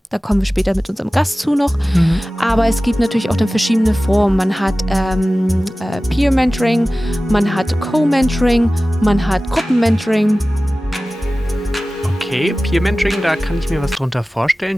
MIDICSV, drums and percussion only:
0, 0, Header, 1, 2, 480
1, 0, Start_track
1, 0, Tempo, 545455
1, 267, Time_signature, 4, 2, 24, 8
1, 12279, End_track
2, 0, Start_track
2, 0, Title_t, "Drums"
2, 276, Note_on_c, 9, 82, 40
2, 364, Note_off_c, 9, 82, 0
2, 515, Note_on_c, 9, 82, 65
2, 603, Note_off_c, 9, 82, 0
2, 656, Note_on_c, 9, 82, 30
2, 744, Note_off_c, 9, 82, 0
2, 754, Note_on_c, 9, 82, 38
2, 842, Note_off_c, 9, 82, 0
2, 994, Note_on_c, 9, 82, 69
2, 1082, Note_off_c, 9, 82, 0
2, 1134, Note_on_c, 9, 82, 29
2, 1222, Note_off_c, 9, 82, 0
2, 1233, Note_on_c, 9, 82, 40
2, 1321, Note_off_c, 9, 82, 0
2, 1377, Note_on_c, 9, 82, 26
2, 1465, Note_off_c, 9, 82, 0
2, 1476, Note_on_c, 9, 82, 72
2, 1564, Note_off_c, 9, 82, 0
2, 1616, Note_on_c, 9, 82, 30
2, 1704, Note_off_c, 9, 82, 0
2, 1716, Note_on_c, 9, 82, 40
2, 1804, Note_off_c, 9, 82, 0
2, 1956, Note_on_c, 9, 82, 68
2, 2044, Note_off_c, 9, 82, 0
2, 2099, Note_on_c, 9, 82, 29
2, 2187, Note_off_c, 9, 82, 0
2, 2197, Note_on_c, 9, 82, 41
2, 2285, Note_off_c, 9, 82, 0
2, 2439, Note_on_c, 9, 82, 71
2, 2527, Note_off_c, 9, 82, 0
2, 2578, Note_on_c, 9, 82, 31
2, 2666, Note_off_c, 9, 82, 0
2, 2677, Note_on_c, 9, 82, 39
2, 2765, Note_off_c, 9, 82, 0
2, 2918, Note_on_c, 9, 82, 70
2, 3006, Note_off_c, 9, 82, 0
2, 3059, Note_on_c, 9, 82, 32
2, 3147, Note_off_c, 9, 82, 0
2, 3156, Note_on_c, 9, 82, 42
2, 3244, Note_off_c, 9, 82, 0
2, 3298, Note_on_c, 9, 82, 26
2, 3386, Note_off_c, 9, 82, 0
2, 3395, Note_on_c, 9, 82, 73
2, 3483, Note_off_c, 9, 82, 0
2, 3538, Note_on_c, 9, 82, 30
2, 3626, Note_off_c, 9, 82, 0
2, 3637, Note_on_c, 9, 82, 40
2, 3725, Note_off_c, 9, 82, 0
2, 3875, Note_on_c, 9, 82, 70
2, 3963, Note_off_c, 9, 82, 0
2, 4016, Note_on_c, 9, 82, 33
2, 4104, Note_off_c, 9, 82, 0
2, 4117, Note_on_c, 9, 82, 41
2, 4205, Note_off_c, 9, 82, 0
2, 4354, Note_on_c, 9, 82, 74
2, 4442, Note_off_c, 9, 82, 0
2, 4497, Note_on_c, 9, 82, 32
2, 4585, Note_off_c, 9, 82, 0
2, 4597, Note_on_c, 9, 82, 40
2, 4685, Note_off_c, 9, 82, 0
2, 4837, Note_on_c, 9, 82, 73
2, 4925, Note_off_c, 9, 82, 0
2, 4979, Note_on_c, 9, 82, 32
2, 5067, Note_off_c, 9, 82, 0
2, 5078, Note_on_c, 9, 82, 42
2, 5166, Note_off_c, 9, 82, 0
2, 5219, Note_on_c, 9, 82, 27
2, 5307, Note_off_c, 9, 82, 0
2, 5318, Note_on_c, 9, 82, 70
2, 5406, Note_off_c, 9, 82, 0
2, 5460, Note_on_c, 9, 82, 32
2, 5548, Note_off_c, 9, 82, 0
2, 5557, Note_on_c, 9, 82, 40
2, 5645, Note_off_c, 9, 82, 0
2, 5794, Note_on_c, 9, 82, 72
2, 5882, Note_off_c, 9, 82, 0
2, 5938, Note_on_c, 9, 82, 33
2, 6026, Note_off_c, 9, 82, 0
2, 6038, Note_on_c, 9, 82, 40
2, 6126, Note_off_c, 9, 82, 0
2, 6277, Note_on_c, 9, 82, 74
2, 6365, Note_off_c, 9, 82, 0
2, 6418, Note_on_c, 9, 82, 33
2, 6506, Note_off_c, 9, 82, 0
2, 6518, Note_on_c, 9, 82, 42
2, 6606, Note_off_c, 9, 82, 0
2, 6657, Note_on_c, 9, 82, 29
2, 6745, Note_off_c, 9, 82, 0
2, 6756, Note_on_c, 9, 82, 68
2, 6844, Note_off_c, 9, 82, 0
2, 6899, Note_on_c, 9, 82, 30
2, 6987, Note_off_c, 9, 82, 0
2, 6998, Note_on_c, 9, 82, 43
2, 7086, Note_off_c, 9, 82, 0
2, 7138, Note_on_c, 9, 82, 28
2, 7226, Note_off_c, 9, 82, 0
2, 7238, Note_on_c, 9, 82, 76
2, 7326, Note_off_c, 9, 82, 0
2, 7380, Note_on_c, 9, 82, 30
2, 7468, Note_off_c, 9, 82, 0
2, 7476, Note_on_c, 9, 82, 42
2, 7564, Note_off_c, 9, 82, 0
2, 7716, Note_on_c, 9, 82, 67
2, 7804, Note_off_c, 9, 82, 0
2, 7856, Note_on_c, 9, 82, 32
2, 7944, Note_off_c, 9, 82, 0
2, 7957, Note_on_c, 9, 82, 38
2, 8045, Note_off_c, 9, 82, 0
2, 8196, Note_on_c, 9, 82, 76
2, 8284, Note_off_c, 9, 82, 0
2, 8338, Note_on_c, 9, 82, 30
2, 8426, Note_off_c, 9, 82, 0
2, 8428, Note_on_c, 9, 39, 63
2, 8436, Note_on_c, 9, 82, 38
2, 8516, Note_off_c, 9, 39, 0
2, 8524, Note_off_c, 9, 82, 0
2, 8675, Note_on_c, 9, 82, 68
2, 8763, Note_off_c, 9, 82, 0
2, 8817, Note_on_c, 9, 82, 32
2, 8905, Note_off_c, 9, 82, 0
2, 8914, Note_on_c, 9, 82, 40
2, 9002, Note_off_c, 9, 82, 0
2, 9057, Note_on_c, 9, 82, 27
2, 9145, Note_off_c, 9, 82, 0
2, 9156, Note_on_c, 9, 82, 72
2, 9244, Note_off_c, 9, 82, 0
2, 9298, Note_on_c, 9, 82, 30
2, 9386, Note_off_c, 9, 82, 0
2, 9395, Note_on_c, 9, 82, 38
2, 9483, Note_off_c, 9, 82, 0
2, 9627, Note_on_c, 9, 39, 62
2, 9635, Note_on_c, 9, 82, 70
2, 9715, Note_off_c, 9, 39, 0
2, 9723, Note_off_c, 9, 82, 0
2, 9775, Note_on_c, 9, 82, 31
2, 9863, Note_off_c, 9, 82, 0
2, 9875, Note_on_c, 9, 82, 39
2, 9963, Note_off_c, 9, 82, 0
2, 10114, Note_on_c, 9, 82, 68
2, 10202, Note_off_c, 9, 82, 0
2, 10255, Note_on_c, 9, 82, 30
2, 10343, Note_off_c, 9, 82, 0
2, 10345, Note_on_c, 9, 39, 66
2, 10353, Note_on_c, 9, 82, 40
2, 10433, Note_off_c, 9, 39, 0
2, 10441, Note_off_c, 9, 82, 0
2, 10594, Note_on_c, 9, 82, 69
2, 10682, Note_off_c, 9, 82, 0
2, 10737, Note_on_c, 9, 82, 32
2, 10825, Note_off_c, 9, 82, 0
2, 10836, Note_on_c, 9, 82, 37
2, 10924, Note_off_c, 9, 82, 0
2, 10973, Note_on_c, 9, 82, 28
2, 11061, Note_off_c, 9, 82, 0
2, 11073, Note_on_c, 9, 82, 67
2, 11161, Note_off_c, 9, 82, 0
2, 11213, Note_on_c, 9, 82, 28
2, 11301, Note_off_c, 9, 82, 0
2, 11313, Note_on_c, 9, 82, 38
2, 11401, Note_off_c, 9, 82, 0
2, 11545, Note_on_c, 9, 39, 65
2, 11553, Note_on_c, 9, 82, 65
2, 11633, Note_off_c, 9, 39, 0
2, 11641, Note_off_c, 9, 82, 0
2, 11695, Note_on_c, 9, 82, 30
2, 11783, Note_off_c, 9, 82, 0
2, 11793, Note_on_c, 9, 82, 40
2, 11881, Note_off_c, 9, 82, 0
2, 12030, Note_on_c, 9, 82, 69
2, 12118, Note_off_c, 9, 82, 0
2, 12176, Note_on_c, 9, 82, 30
2, 12264, Note_off_c, 9, 82, 0
2, 12279, End_track
0, 0, End_of_file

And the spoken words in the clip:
Da kommen wir später mit unserem Gast zu noch. Aber es gibt natürlich auch dann verschiedene Formen. Man hat ähm, äh, Peer-Mentoring, man hat Co-Mentoring, man hat Gruppen-Mentoring. Okay, Peer Mentoring, da kann ich mir was drunter vorstellen.